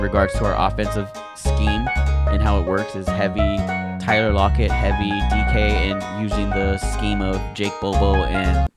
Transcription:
Already playing: cavaquinho D#4 G#4 C5, steel pan C5
0.13 fingered electric bass D#2, steel pan C#5
0.34 fingered electric bass G#1, cavaquinho D#4 G#4 D#5
0.44 cavaquinho D#4 G#4 C5, steel pan D#5
0.83 cavaquinho D#4 G#4 C5, steel pan D#5
1.14 cavaquinho D#4 G#4 C5
1.45 fingered electric bass C#2, cavaquinho D#4 G#4 C#5
1.67 steel pan G#5
1.76 fingered electric bass G#1
1.87 steel pan F#5
1.95 fingered electric bass C#2, cavaquinho D#4 G#4 C#5
2.06 cavaquinho D#4 G#4 A#4
2.27 steel pan D#5
2.46 cavaquinho D#4 G#4 D#5
2.67 steel pan C#5
2.77 cavaquinho D#4 G#4 C#5
3.06 fingered electric bass F#2, cavaquinho F#4 A#4 C#5, steel pan D#5
3.38 fingered electric bass C#2, steel pan E5
3.57 fingered electric bass F#2, cavaquinho F#4 A#4 D#5
3.67 cavaquinho F#4 A#4 C#5, steel pan F#5
4.08 cavaquinho F#4 A#4 C#5, steel pan F#5
4.29 fingered electric bass D#2
4.38 cavaquinho F#4 A#4 E5
4.49 fingered electric bass C#2
4.68 fingered electric bass B1, cavaquinho D#4 F#4 B4, steel pan F#5
4.91 steel pan G#5
5.01 fingered electric bass F#2
5.11 steel pan G#5
5.20 fingered electric bass B1, cavaquinho D#4 F#4 B4
5.30 cavaquinho D#4 F#4 C#5, steel pan F#5
5.39 steel pan F#5
5.47 steel pan F#5
5.54 steel pan F#5
5.62 steel pan F#5
5.68 cavaquinho D#4 F#4 B4, steel pan F#5
5.76 steel pan F#5
5.91 steel pan D#5
6.00 cavaquinho D#4 F#4 B4
6.31 fingered electric bass G#1, cavaquinho D#4 G#4 C5, steel pan D#5
6.51 steel pan F#5
6.60 fingered electric bass D#2, steel pan F#5
6.68 steel pan F#5
6.75 steel pan F#5
6.81 fingered electric bass G#1, cavaquinho D#4 G#4 A#4, steel pan F#5
6.91 cavaquinho D#4 G#4 C5, steel pan F#5
6.98 steel pan F#5
7.06 steel pan F#5
7.12 steel pan F#5
7.20 steel pan F#5
7.33 cavaquinho D#4 G#4 A#4
7.63 cavaquinho D#4 G#4 A#4
7.93 fingered electric bass C#2, cavaquinho F4 G#4 C#5
8.14 steel pan G#5
8.25 fingered electric bass G#1
8.35 steel pan F5
8.44 fingered electric bass C#2, cavaquinho F4 G#4 C#5
8.53 cavaquinho F4 G#4 C#5

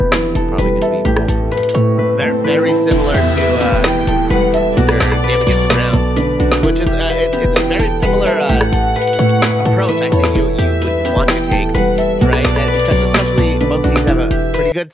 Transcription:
Already playing: felt piano E3 B3, harp E4 G4 A4 B4
0.00 808-style bass E1
0.12 felt piano E3, finger snap, snare, closed hi-hat
0.35 808-style bass E1, felt piano E3, harp A4, closed hi-hat
0.58 808-style bass E1, felt piano G3, harp B4, closed hi-hat
0.82 harp A4, felt piano E5, closed hi-hat
1.05 808-style bass A1, felt piano A2, harp G4, closed hi-hat, swell
1.17 cross-stick
1.28 808-style bass A1, harp A4, closed hi-hat
1.52 harp B4, closed hi-hat
1.57 closed hi-hat
1.63 closed hi-hat
1.69 closed hi-hat
1.74 808-style bass A2, felt piano A3, harp C#5, closed hi-hat
1.98 felt piano A2, harp B4
2.21 felt piano A2, harp A4
2.44 felt piano E3, harp B4
2.68 felt piano E4, harp A4
2.91 808-style bass E1, felt piano E3, harp E4, closed hi-hat, crash, downlifter
3.14 808-style bass E2, harp G4, violin section E5, closed hi-hat
3.37 harp B4, closed hi-hat
3.61 felt piano B3, harp G4, closed hi-hat
3.72 808-style bass E1
3.84 felt piano E3, violin section G5, finger snap, snare, closed hi-hat
4.07 808-style bass D1, felt piano E3, harp A4, closed hi-hat
4.30 808-style bass E1, felt piano G3, harp B4, violin section F#5, closed hi-hat
4.54 harp A4, felt piano E5, violin section E5, closed hi-hat
4.77 808-style bass B1, felt piano B2, harp F#4, violin section D5, closed hi-hat
4.89 cross-stick
5.00 808-style bass B1, harp A4, finger snap, snare, closed hi-hat
5.12 cross-stick
5.24 harp B4, closed hi-hat
5.29 closed hi-hat
5.35 closed hi-hat
5.41 closed hi-hat
5.47 808-style bass B1, felt piano F#3, harp C#5, open hi-hat
5.70 felt piano B2, harp B4, finger snap, snare, closed hi-hat
5.93 808-style bass B1, felt piano B2, harp A4, closed hi-hat
6.16 felt piano D3, harp B4, closed hi-hat
6.40 808-style bass B1, felt piano D4, harp F#4, closed hi-hat
6.52 snare
6.63 808-style bass E1, felt piano E3, harp E4, closed hi-hat
6.86 808-style bass E1, harp G4, violin section E5, closed hi-hat
7.10 harp B4, closed hi-hat
7.33 808-style bass D1, felt piano B3, harp G4, closed hi-hat
7.45 808-style bass E1
7.56 felt piano E3, violin section G5, finger snap, snare, closed hi-hat
7.79 808-style bass E1, felt piano E3, harp A4, closed hi-hat
8.03 808-style bass E1, felt piano G3, harp B4, violin section F#5, closed hi-hat
8.26 harp A4, felt piano E5, violin section E5, closed hi-hat
8.49 808-style bass A1, felt piano A2, harp G4, violin section F#5, closed hi-hat
8.61 cross-stick
8.72 808-style bass A1, harp A4, closed hi-hat
8.96 harp B4, closed hi-hat
9.02 closed hi-hat
9.07 closed hi-hat
9.13 closed hi-hat
9.19 808-style bass A2, felt piano A3, harp C#5, closed hi-hat
9.42 felt piano A2, harp B4, finger snap, snare, closed hi-hat
9.65 felt piano A2, 808-style bass A2, harp A4, closed hi-hat
9.88 felt piano E3, harp B4, violin section E5, closed hi-hat
10.12 808-style bass E2, felt piano E4, harp A4, violin section C#5, closed hi-hat
10.24 snare, closed hi-hat
10.35 808-style bass E1, felt piano E3, harp E4, closed hi-hat
10.58 808-style bass E2, harp G4, violin section E5, closed hi-hat
10.82 harp B4, closed hi-hat
11.05 felt piano B3, harp G4, closed hi-hat
11.17 808-style bass E1
11.28 felt piano E3, violin section G5, finger snap, snare, closed hi-hat
11.51 808-style bass D1, felt piano E3, harp A4, closed hi-hat
11.74 808-style bass E1, felt piano G3, harp B4, violin section F#5, closed hi-hat
11.98 harp A4, felt piano E5, violin section E5, closed hi-hat
12.21 808-style bass B1, felt piano B2, harp F#4, violin section D5, closed hi-hat
12.33 cross-stick
12.44 808-style bass B1, harp A4, finger snap, snare, closed hi-hat
12.56 cross-stick
12.68 harp B4, closed hi-hat
12.74 closed hi-hat
12.79 closed hi-hat
12.85 closed hi-hat
12.91 808-style bass B1, felt piano F#3, harp C#5, open hi-hat
13.14 felt piano B2, harp B4, finger snap, snare, closed hi-hat
13.37 808-style bass B1, felt piano B2, harp A4, closed hi-hat
13.61 felt piano D3, harp B4, closed hi-hat
13.84 808-style bass B1, felt piano D4, harp F#4, closed hi-hat
13.96 snare
14.07 808-style bass E1, felt piano E3, harp E4, closed hi-hat
14.31 808-style bass E1, harp G4, violin section E5, closed hi-hat
14.54 harp B4, closed hi-hat

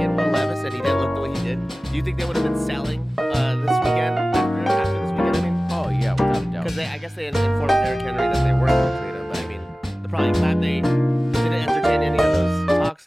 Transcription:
Already playing: upright bass A#1, grand piano F3 G3 C4 D4 F4 A#4 D5
0.18 grand piano D#4 D#5
0.34 upright bass G#1, grand piano D#4 G4 D#5, snare, hi-hat pedal
0.70 snare
0.80 grand piano C5
0.84 upright bass F#1, grand piano C#4 E4 A#4 C#5, brush sweep, snare
1.34 upright bass A#1, snare, hi-hat pedal
1.69 muted upright bass stroke, snare
1.83 upright bass C2, brush sweep, snare
2.19 snare
2.34 upright bass C#2, grand piano E3 G#3 A#3 D#4, snare, hi-hat pedal
2.84 upright bass B1, brush sweep, snare
3.18 grand piano D#4 A#4 D#5, muted upright bass stroke
3.34 upright bass B2, snare, hi-hat pedal
3.68 grand piano F#4 F#5
3.82 upright bass A#2, grand piano F#4 A#4 D#5 F#5, brush sweep, snare
4.17 grand piano F4 F5
4.33 upright bass G#2, grand piano F#3 A#3 C#4 D#4 F#4 F#5, snare, hi-hat pedal
4.66 grand piano G4 A#4 C#5 G5, snare
4.84 upright bass G2, brush sweep, snare
5.00 upright bass F2
5.16 upright bass C#2, grand piano G3 A#3 C#4 F4
5.33 upright bass F2, snare, hi-hat pedal
5.69 snare
5.84 upright bass C2
6.01 snare
6.17 grand piano G3 A#3 D4 G4, floor tom
6.33 upright bass A#1, snare, hi-hat pedal
6.68 kick, crash
6.83 upright bass G#1, brush sweep, snare
7.33 upright bass G1, grand piano A#3 A#4, snare, hi-hat pedal
7.69 grand piano G4 D#5 G5, snare
7.84 upright bass A#1, brush sweep, snare
8.19 grand piano F4 G#4 F5
8.33 upright bass C2, snare, hi-hat pedal
8.67 grand piano A3 C4 E4 F4 A4 C5 F5, kick, crash
8.83 upright bass D2, brush sweep
9.33 upright bass E2, snare, hi-hat pedal
9.69 muted upright bass stroke
9.83 upright bass G2, brush sweep, snare
10.18 grand piano G#3 B3 D4 F4
10.33 upright bass F2, snare, hi-hat pedal
10.83 upright bass C3, grand piano A#3 D4 D#4 F4, brush sweep, snare
11.33 upright bass A#2, grand piano A#3 A#4, snare, hi-hat pedal
11.68 grand piano G4 G5, muted upright bass stroke, snare
11.83 upright bass D#2, grand piano F4 A#4 D5 F5, brush sweep, snare
12.18 grand piano D#4 A#4 D#5, kick, crash
12.33 upright bass F2, hi-hat pedal
12.68 grand piano D4 F4 G#4 D5, snare
12.83 upright bass A#2, brush sweep, snare

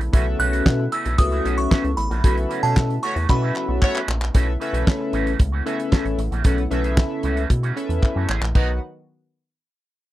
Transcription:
Already playing: analog synth pad C#3 A3 B3 E4
0.01 muted clean electric guitar stroke, closed hi-hat
0.13 analog synth bass B1, clean electric guitar E3 A3 C#4 F#4, analog polysynth C#4 F#4 A4 B4 E5, kick, closed hi-hat
0.26 muted clean electric guitar stroke
0.39 analog synth bass B1, clean electric guitar E3 A3 C#4 F#4, synth bell F#6, closed hi-hat
0.52 clean electric guitar E3 A3 C#4 F#4, closed hi-hat
0.66 analog synth bass B2, kick, snare, clap
0.79 muted clean electric guitar stroke
0.92 clean electric guitar E3 A3 C#4 F#4, synth bell E6, closed hi-hat
1.05 analog synth bass B1, clean electric guitar E3 A3 C#4 F#4, closed hi-hat
1.18 analog synth bass C#2, analog polysynth C#4 F#4 A4 B4 E5, synth bell D#6, muted clean electric guitar stroke, kick, closed hi-hat
1.31 clean electric guitar E3 A3 C#4 F#4, closed hi-hat
1.44 analog synth bass B1, clean electric guitar E3 A3 C#4 F#4, closed hi-hat
1.58 synth bell C#6, muted clean electric guitar stroke, closed hi-hat
1.71 clean electric guitar E3 A3 C#4 F#4, kick, snare, clap
1.84 analog synth bass C#2, muted clean electric guitar stroke, closed hi-hat
1.97 analog synth bass A1, synth bell B5, muted clean electric guitar stroke, closed hi-hat
2.10 analog synth bass A#1, clean electric guitar E3 A3 C#4 F#4, closed hi-hat
2.23 analog synth bass B1, clean electric guitar E3 A3 C#4 F#4, analog polysynth C#4 F#4 A4 B4 E5, kick, closed hi-hat
2.36 muted clean electric guitar stroke, closed hi-hat
2.49 clean electric guitar E3 A3 C#4 F#4, closed hi-hat
2.63 analog synth bass B2, clean electric guitar E3 A3 C#4 G#4, synth bell A5, closed hi-hat
2.77 analog synth bass B2, kick, snare, clap
2.89 muted clean electric guitar stroke, closed hi-hat
3.02 clean electric guitar E3 A3 C#4 F#4, horn section A3 F#4 C#5, synth bell C#6, closed hi-hat
3.16 analog synth bass E2, clean electric guitar E3 A3 C#4 F#4, closed hi-hat
3.29 analog synth bass B2, analog polysynth C#4 F#4 A4 B4 E5, synth bell B5, kick, clap
3.42 clean electric guitar E3 A3 C#4 F#4
3.55 muted clean electric guitar stroke, clap
3.68 analog synth bass B1, muted clean electric guitar stroke
3.81 horn section A3 F#4 C#5, muted clean electric guitar stroke, kick, clap
3.95 clean electric guitar E3 A3 C#4 F#4, clap
4.08 analog synth bass A#1, muted clean electric guitar stroke, clap
4.21 muted clean electric guitar stroke, clap
4.34 analog synth bass B1, analog synth pad C#3 A3 B3 E4, clean electric guitar E3 A3 C#4 F#4, analog polysynth C#4 A4 B4 E5, kick, closed hi-hat
4.47 muted clean electric guitar stroke
4.60 clean electric guitar E3 A3 C#4 F#4, analog polysynth C#4 A4 B4 E5, closed hi-hat
4.73 analog synth bass B1, clean electric guitar E3 A3 C#4 F#4, closed hi-hat
4.87 muted clean electric guitar stroke, kick, snare, clap
5.00 muted clean electric guitar stroke
5.13 analog synth bass A1, clean electric guitar E3 A3 C#4 F#4, closed hi-hat
5.26 clean electric guitar E3 A3 C#4 F#4, closed hi-hat
5.39 analog synth bass C#2, muted clean electric guitar stroke, kick, closed hi-hat
5.52 clean electric guitar E3 A3 C#4 F#4
5.66 clean electric guitar E3 A3 C#4 F#4, analog polysynth C#4 A4 B4 E5, closed hi-hat
5.79 muted clean electric guitar stroke, closed hi-hat
5.92 clean electric guitar E3 A3 C#4 F#4, kick, snare, clap
6.05 analog synth bass A1, muted clean electric guitar stroke, closed hi-hat
6.18 analog synth bass A1, muted clean electric guitar stroke, closed hi-hat
6.31 analog synth bass A#1, clean electric guitar E3 A3 C#4 F#4, closed hi-hat
6.44 analog synth bass B1, clean electric guitar E3 A3 C#4 F#4, analog polysynth C#4 A4 B4 F#5, kick, closed hi-hat
6.58 muted clean electric guitar stroke, closed hi-hat
6.71 analog synth bass B1, clean electric guitar E3 A3 C#4 F#4, analog polysynth C#4 A4 B4 E5, closed hi-hat
6.84 clean electric guitar E3 A3 C#4 G#4, closed hi-hat
6.97 kick, snare, clap
7.10 muted clean electric guitar stroke
7.23 analog synth bass C#2, clean electric guitar E3 A3 C#4 F#4, closed hi-hat
7.36 clean electric guitar E3 A3 C#4 F#4, closed hi-hat
7.50 analog synth bass B2, muted clean electric guitar stroke, kick, closed hi-hat
7.63 clean electric guitar E3 A3 C#4 F#4, closed hi-hat
7.76 analog polysynth C#4 A4 B4 E5, muted clean electric guitar stroke, closed hi-hat
7.89 analog synth bass E2, muted clean electric guitar stroke, closed hi-hat
8.02 muted clean electric guitar stroke, kick, clap
8.16 analog synth bass F#2, clean electric guitar E3 A3 C#4 F#4
8.29 analog synth bass A1, clean electric guitar E3 A3 C#4 G#4, clap
8.42 analog synth bass A#1, muted clean electric guitar stroke, clap
8.55 analog synth bass B1, analog synth pad D#3 F#3 B3 F#4, clean electric guitar F#3 B3 D#4 F#4, analog polysynth D#4 F#4 B4 F#5, kick, crash

